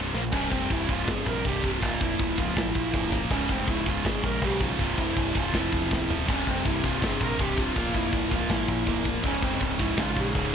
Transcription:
Already playing: picked electric bass C1, distorted electric guitar C2 G2 C3
0.14 picked electric bass A#1, distorted electric guitar A#2 F3 A#3, snare
0.23 distorted electric guitar A#2 F3
0.32 picked electric bass C1, distorted electric guitar C2 G2 C3, lead electric guitar C#4, kick, crash
0.51 picked electric bass F1, lead electric guitar C4, kick, crash
0.70 picked electric bass C1, lead electric guitar E4, kick, crash
0.87 picked electric bass C1, distorted electric guitar C2 G2 C3, lead electric guitar F4, kick, crash
1.07 picked electric bass G1, lead electric guitar G#4, kick, snare, crash
1.26 picked electric bass A#1, lead electric guitar A#4, kick, crash
1.43 picked electric bass C1, distorted electric guitar C2 G2, lead electric guitar G4, kick, crash
1.48 distorted electric guitar C3
1.62 distorted electric guitar C2 G2 C3, lead electric guitar F4, kick, crash
1.80 picked electric bass C#1, distorted electric guitar A#2 F3 A#3, kick, crash
2.01 picked electric bass F1, lead electric guitar E4, kick, crash
2.19 picked electric bass C#1, kick, crash
2.36 picked electric bass C#1, distorted electric guitar A#2 F3 A#3, lead electric guitar F4, kick, crash
2.56 picked electric bass G#1, lead electric guitar E4, kick, snare, crash
2.75 picked electric bass A#1, kick, crash
2.91 picked electric bass C#1, distorted electric guitar A#2 F3 A#3, kick, crash
3.10 distorted electric guitar A#2 F3 A#3, kick, crash
3.29 picked electric bass C#1, distorted electric guitar C#2 G#2 C#3, lead electric guitar C#4, kick, crash
3.49 picked electric bass F1, lead electric guitar C4, kick, crash
3.67 picked electric bass C#1, lead electric guitar E4, kick, crash
3.85 picked electric bass C#1, distorted electric guitar G#2 C#3, lead electric guitar F4, kick, crash
3.89 distorted electric guitar C#2
4.05 picked electric bass G#1, lead electric guitar G#4, kick, snare, crash
4.23 picked electric bass A#1, lead electric guitar A#4, kick, crash
4.41 picked electric bass B1, distorted electric guitar C#2 G#2 C#3, lead electric guitar G4, kick, crash
4.59 distorted electric guitar C#2 G#2 C#3, lead electric guitar F4, kick, crash
4.77 picked electric bass C1, distorted electric guitar C2 G2 C3, kick, crash
4.98 picked electric bass F1, lead electric guitar E4, kick, crash
5.16 picked electric bass C1, kick, crash
5.34 picked electric bass C1, distorted electric guitar C2 G2 C3, kick, crash
5.38 lead electric guitar F4
5.52 picked electric bass F1, distorted electric guitar F2 C3 F3, lead electric guitar E4, kick, snare, crash
5.72 picked electric bass E1, kick, crash
5.91 picked electric bass C#1, kick, snare
6.08 distorted electric guitar F2 C3 F3, floor tom
6.26 picked electric bass C1, distorted electric guitar C2 G2 C3, lead electric guitar C#4, kick, splash, crash
6.47 picked electric bass F1, lead electric guitar C4, kick, crash
6.65 picked electric bass C1, lead electric guitar E4, kick, crash
6.82 picked electric bass C1, distorted electric guitar C2 G2 C3, lead electric guitar F4, kick, crash
7.00 picked electric bass G1, overdriven electric guitar C2 G2 C3, kick, snare, crash
7.05 lead electric guitar G#4
7.21 picked electric bass A#1, lead electric guitar A#4, kick, crash
7.37 picked electric bass C1, distorted electric guitar C2 G2 C3, lead electric guitar G4, kick, crash
7.55 distorted electric guitar C2 G2 C3, kick, crash
7.60 lead electric guitar F4
7.74 picked electric bass C#1, distorted electric guitar A#2 F3 A#3, kick, crash
7.94 picked electric bass F1, lead electric guitar E4, kick, crash
8.12 picked electric bass C#1, kick, crash
8.30 picked electric bass C#1, distorted electric guitar A#2 F3 A#3, lead electric guitar F4, kick, crash
8.49 picked electric bass G#1, overdriven electric guitar A#2 F3 A#3, lead electric guitar E4, kick, snare, crash
8.68 picked electric bass A#1, kick, crash
8.86 picked electric bass C#1, distorted electric guitar A#2 F3 A#3, kick, crash
9.04 distorted electric guitar A#2 F3 A#3, kick, crash
9.22 picked electric bass C#1, distorted electric guitar C#2 G#2 C#3, kick, crash
9.27 lead electric guitar C#4
9.42 picked electric bass F1, lead electric guitar C4, kick, crash
9.60 picked electric bass C#1, kick, crash
9.78 picked electric bass C#1, distorted electric guitar C#2 G#2 C#3, lead electric guitar E4, kick, crash
9.97 picked electric bass G#1, overdriven electric guitar C#2 G#2 C#3, lead electric guitar F4, kick, snare, crash
10.16 picked electric bass A#1, lead electric guitar G#4, kick, crash
10.33 picked electric bass C#1, distorted electric guitar C#2 G#2 C#3, kick, crash

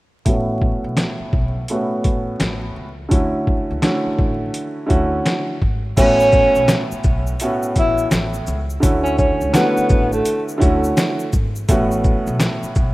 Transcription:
0.25 upright bass A1, upright piano A2 A3 B3 C#4 F#4, kick, closed hi-hat
0.62 kick
0.84 upright bass B1
0.97 snare, closed hi-hat
1.20 muted upright bass stroke
1.33 upright bass B1, kick
1.68 upright piano A2 A3 B3 C#4 F#4, closed hi-hat
2.04 upright bass A1, kick, closed hi-hat
2.40 upright bass A1, snare, closed hi-hat
2.76 upright bass C#2
3.09 upright bass D2, upright piano D3 A3 C#4 E4 F#4, kick, closed hi-hat
3.47 kick
3.70 upright bass C#2
3.82 upright piano D3 A3 C#4 E4 F#4, snare, closed hi-hat
4.06 muted upright bass stroke
4.19 upright bass A1, kick
4.54 closed hi-hat
4.86 upright piano D3 A3 C#4 E4 F#4, kick, closed hi-hat
4.91 upright bass D2
5.25 snare, closed hi-hat
5.62 upright bass G#1, kick
5.97 upright bass A1, upright piano A2 A3 B3 C#4 F#4, tenor saxophone C#4, kick, closed hi-hat, crash, shaker
6.20 shaker
6.32 kick, shaker
6.55 upright bass B1, shaker
6.68 snare, closed hi-hat, shaker
6.92 muted upright bass stroke, shaker
7.03 upright bass B1, kick, shaker
7.27 shaker
7.40 upright piano A2 A3 B3 C#4 F#4, closed hi-hat, shaker
7.63 shaker
7.76 upright bass A1, tenor saxophone E4, kick, closed hi-hat, shaker
7.98 shaker
8.11 upright bass A1, snare, closed hi-hat, shaker
8.34 shaker
8.47 upright bass C#2, shaker
8.70 shaker
8.80 upright bass D2, upright piano D3 A3 C#4 E4 F#4, kick, closed hi-hat, shaker
9.03 tenor saxophone C#4, shaker
9.18 tenor saxophone C#4, kick, shaker
9.41 upright bass C#2, shaker
9.53 upright piano D3 A3 C#4 E4 F#4, tenor saxophone B3, snare, closed hi-hat, shaker
9.77 muted upright bass stroke, shaker
9.89 upright bass A1, kick, shaker
10.13 tenor saxophone A3, shaker
10.25 closed hi-hat, shaker
10.49 shaker
10.58 upright piano D3 A3 C#4 E4 F#4, kick, closed hi-hat, shaker
10.62 upright bass D2
10.84 shaker
10.97 snare, closed hi-hat, shaker
11.19 shaker
11.33 upright bass G#1, kick, shaker
11.56 shaker
11.68 upright bass A1, upright piano A2 A3 B3 C#4 F#4, kick, closed hi-hat, shaker
11.91 shaker
12.04 kick, shaker
12.27 upright bass B1, shaker
12.40 snare, closed hi-hat, shaker
12.63 muted upright bass stroke, shaker
12.75 upright bass B1, kick, shaker

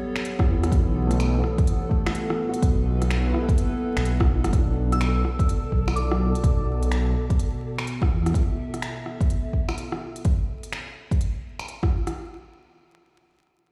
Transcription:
Already playing: felt piano G3, ambient pad B3 A4 C#5
0.16 finger snap
0.25 closed hi-hat
0.39 kick, cross-stick
0.48 detuned saw bass E2, felt piano E3
0.63 cross-stick, closed hi-hat
0.72 detuned saw bass B1, kick, closed hi-hat
1.07 felt piano A3, cross-stick, closed hi-hat
1.20 finger snap, closed hi-hat
1.39 felt piano B3
1.44 cross-stick
1.58 kick, closed hi-hat
1.67 ambient pad B4, closed hi-hat
1.89 felt piano A3, kick
2.06 finger snap, cross-stick
2.15 closed hi-hat
2.30 cross-stick
2.49 felt piano F#4
2.54 closed hi-hat
2.62 detuned saw bass B1, kick, closed hi-hat
3.02 cross-stick, closed hi-hat
3.11 finger snap, closed hi-hat
3.33 felt piano E4, cross-stick
3.38 felt piano G4
3.42 felt piano A4
3.49 kick, closed hi-hat
3.58 closed hi-hat
3.97 detuned saw bass B1, finger snap, closed hi-hat
4.05 closed hi-hat
4.20 kick, cross-stick
4.44 detuned saw bass F#1, cross-stick, closed hi-hat
4.53 detuned saw bass B1, ambient pad B2, synth texture A4, kick, closed hi-hat
4.58 felt piano D4
4.92 synth bell E6, cross-stick, closed hi-hat
5.00 ambient pad D5, finger snap, closed hi-hat
5.25 cross-stick
5.39 kick, closed hi-hat
5.49 closed hi-hat
5.72 detuned saw bass B1, kick
5.88 finger snap, cross-stick
5.96 synth bell D6, closed hi-hat
6.11 felt piano F#4, cross-stick
6.35 closed hi-hat
6.44 detuned saw bass B1, kick, closed hi-hat
6.83 closed hi-hat
6.92 finger snap, closed hi-hat
7.30 kick, closed hi-hat
7.39 closed hi-hat
7.78 finger snap
7.84 ambient pad E5, closed hi-hat
8.02 kick, cross-stick
8.11 detuned saw bass E2
8.26 cross-stick, closed hi-hat
8.34 kick, closed hi-hat
8.74 cross-stick, closed hi-hat
8.82 finger snap, closed hi-hat
9.06 cross-stick
9.21 kick, closed hi-hat
9.30 closed hi-hat
9.53 kick
9.69 finger snap, cross-stick
9.78 closed hi-hat
9.92 cross-stick
10.16 closed hi-hat
10.25 kick, closed hi-hat
10.63 closed hi-hat
10.73 finger snap, closed hi-hat
11.11 kick, closed hi-hat
11.21 closed hi-hat
11.59 finger snap, closed hi-hat
11.68 closed hi-hat
11.83 kick, cross-stick
12.07 cross-stick, closed hi-hat

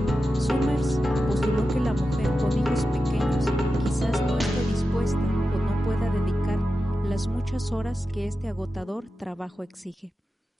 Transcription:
Already playing: analog synth pad A3 B3, tine electric piano B4
0.08 fingered electric bass B1, analog synth pad D3 C#4 F#4, tine electric piano D3 B3 C#4 A4, low conga, shaker
0.23 shaker
0.35 shaker
0.50 tine electric piano D3 B3 C#4 F#4, cross-stick, shaker
0.62 high bongo, low conga, shaker
0.77 shaker
0.89 shaker
1.03 tine electric piano C#3 B3 C#4 A4, shaker
1.10 tine electric piano D3
1.16 low conga, shaker
1.31 shaker
1.43 cross-stick, high bongo, shaker
1.58 low bongo, shaker
1.70 high bongo, shaker
1.85 low bongo, shaker
1.97 shaker
2.12 high bongo, shaker
2.24 fingered electric bass B1, tine electric piano D3 B3 C#4 B4, low conga, shaker
2.39 shaker
2.51 shaker
2.66 tine electric piano D3 B3 C#4 E4, cross-stick, shaker
2.78 high bongo, low conga, shaker
2.93 shaker
3.05 shaker
3.20 tine electric piano D3 B3 C#4 A4, shaker
3.32 low conga, shaker
3.47 cross-stick, shaker
3.59 cross-stick, high bongo, shaker
3.74 low bongo, shaker
3.86 high bongo, shaker
4.01 tine electric piano B4 E5, low bongo, shaker
4.13 tine electric piano C#5 F#5, cross-stick, shaker
4.28 tine electric piano A4 D5, high bongo, shaker
4.38 fingered electric bass F#1, tine electric piano F#3 A3 E4, analog synth pad F#3 A3 C#4 E4 G#4, snare, open hi-hat, low conga
4.43 tine electric piano G#4

